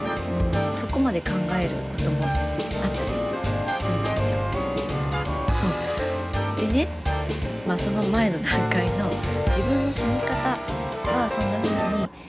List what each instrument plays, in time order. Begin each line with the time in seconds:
Already playing: upright bass D#2
0.04 grand piano A3 C4 D#4 F4 D5, saxophone section C4 F4 G#4 D5, trumpet section D#4 A4 D5 G5
0.16 upright bass F2, steel-string acoustic guitar F2 D#3 A3 D4, saxophone section A3 D#4 G4 C5, kick, ride
0.40 kick
0.52 steel-string acoustic guitar F2 D#3 A3 D4, upright bass G2, grand piano A3 C4 D4 D#4 G4, saxophone section C4 G4 A4 D5, trumpet section D#4 A4 D5 G5, kick, hi-hat pedal, ride
0.77 ride
0.88 upright bass D#2, steel-string acoustic guitar F2 D#3 A3 D4, kick, ride
1.25 upright bass D2, steel-string acoustic guitar F2 D#3 A3 D4, kick, hi-hat pedal, ride
1.49 trumpet section D#4 A4 D5 F5, ride
1.61 upright bass C2, steel-string acoustic guitar F2 D#3 A3 D4, grand piano A3 C4 D4 D#4 G4, kick, ride
1.98 upright bass C#2, steel-string acoustic guitar F2 D#3 A3 D4, kick, hi-hat pedal, ride
2.22 trumpet section A4 D5 G5, ride
2.34 upright bass D2, steel-string acoustic guitar F2 D#3 A3 D4, kick, ride
2.58 snare
2.70 upright bass C2, steel-string acoustic guitar F2 D#3 A3 D4, saxophone section G3 C4 D#4 A4, kick, hi-hat pedal, ride
2.94 saxophone section A3 D#4 G4 C5, snare, ride
3.07 upright bass A#1, steel-string acoustic guitar A#2 G#3 D4 G4, grand piano G3 B3 C#4 E4 F#4, saxophone section C4 F4 G#4 D5, kick, ride
3.30 grand piano G#3 C4 D4 F4 G4, saxophone section G#3 D4 F4 C5, muted upright bass stroke
3.44 upright bass G1, steel-string acoustic guitar A#2 G#3 D4 G4, saxophone section G#3 D4 F4 C5, kick, hi-hat pedal, ride
3.67 trumpet section D4 G#4 C5 G5, muted upright bass stroke, ride
3.80 upright bass G#1, steel-string acoustic guitar A#2 G#3 D4 G4, saxophone section C4 F4 G#4 D5, kick, ride
4.03 saxophone section C4 F4 G#4 D#5, trumpet section D4 G#4 C5 G5, snare
4.16 upright bass G1, steel-string acoustic guitar A#2 G#3 D4 G4, saxophone section G#3 D4 F4 C5, kick, hi-hat pedal, ride
4.52 upright bass B1, steel-string acoustic guitar B2 F3 G#3 D4, grand piano A#3 C4 C#4 E4 G4, saxophone section B3 F4 G#4 C#5, kick, ride
4.76 grand piano G#3 B3 D4 F4 G#4, snare
4.88 upright bass C#2, steel-string acoustic guitar B2 F3 G#3 D4, saxophone section B3 F4 G#4 D5, kick, hi-hat pedal, ride
5.12 trumpet section D4 G#4 B4 F5, ride
5.25 upright bass D2, steel-string acoustic guitar B2 F3 G#3 D4, saxophone section A#3 E4 G4 C#5, kick, ride
5.37 upright bass B1
5.48 upright bass G#1, saxophone section B3 F4 G#4 D5, trumpet section D4 G#4 B4 G#5, kick, crash
5.61 upright bass E2, steel-string acoustic guitar B2 F3 G#3 D4, hi-hat pedal
5.84 saxophone section B3 F4 G#4 D5, ride
5.97 upright bass F2, steel-string acoustic guitar F2 D#3 A3 D4, saxophone section A3 D#4 G4 C5, grand piano C4 D4 D#4 G4 A4, kick, ride
6.33 steel-string acoustic guitar F2 D#3 A3 D4, upright bass G2, saxophone section C4 G4 A4 D5, trumpet section D#4 A4 D5 G5, kick, hi-hat pedal, ride
6.57 grand piano C4 D4 D#4 G4 C5, snare, ride
6.70 upright bass D#2, steel-string acoustic guitar F2 D#3 A3 D4, kick, ride
7.05 upright bass D2, steel-string acoustic guitar F2 D#3 A3 D4, trumpet section D#4 A4 D5 G5, kick, hi-hat pedal, ride
7.29 snare, ride
7.41 upright bass A1, steel-string acoustic guitar A2 G3 C4 D#4, kick, ride
7.65 grand piano A3 C4 D#4 G4 A4, muted upright bass stroke
7.78 upright bass C2, steel-string acoustic guitar A2 G3 C4 D#4, kick, hi-hat pedal, ride
8.02 grand piano A3 C4 D4 F#4 A4, snare, ride
8.14 upright bass D2, steel-string acoustic guitar D3 A3 C4 F#4, kick, ride
8.50 upright bass A1, steel-string acoustic guitar D3 A3 C4 F#4, saxophone section A3 D4 F#4 C5, trumpet section D4 A4 C5 F#5, kick, hi-hat pedal, ride
8.74 saxophone section G3 D4 F4 A#4, ride
8.86 upright bass G1, steel-string acoustic guitar G2 F3 A#3, kick, ride
8.91 steel-string acoustic guitar D4
9.10 grand piano G3 A#3 D4 F4 A4, saxophone section G3 D4 F4 A4, snare
9.23 upright bass F1, steel-string acoustic guitar G2 F3 A#3 D4, kick, hi-hat pedal, ride
9.47 saxophone section A#3 F4 G4 C5, trumpet section F4 A#4 D5 G5, kick, crash
9.59 upright bass G1, steel-string acoustic guitar G2 F3 A#3
9.63 steel-string acoustic guitar D4
9.96 upright bass A#1, steel-string acoustic guitar G2 F3 A#3 D4, saxophone section G3 D4 F4 A#4, kick, hi-hat pedal, ride
10.08 upright bass G1
10.19 saxophone section G3 D4 E4 A#4, ride
10.32 upright bass C2, steel-string acoustic guitar C3 A#3 E4 A4, trumpet section E4 A#4 D5 A5, kick, ride
10.55 muted upright bass stroke, ride
10.68 upright bass D2, steel-string acoustic guitar C3 A#3 E4 A4, grand piano G3 A#3 D4 E4 A4, saxophone section A#3 E4 G4 C5, kick, hi-hat pedal, ride
10.92 saxophone section G3 D4 E4 A4, ride
11.04 upright bass E2, steel-string acoustic guitar C3 A#3 E4 A4, saxophone section A#3 E4 G4 D5, trumpet section E4 A#4 D5 C6, kick, ride
11.28 saxophone section A#3 E4 G4 C5, muted upright bass stroke
11.40 upright bass G2, steel-string acoustic guitar C3 A#3 E4 A4, kick, hi-hat pedal, ride
11.63 grand piano G3 C4 D4 D#4 G4, saxophone section C4 G4 A4 D#5, snare, ride
11.76 steel-string acoustic guitar F2 D#3 A3 D4, upright bass F2, trumpet section G4 D5 D#5 A5
11.89 upright bass D#2
12.00 upright bass C2, saxophone section C4 G4 A4 D#5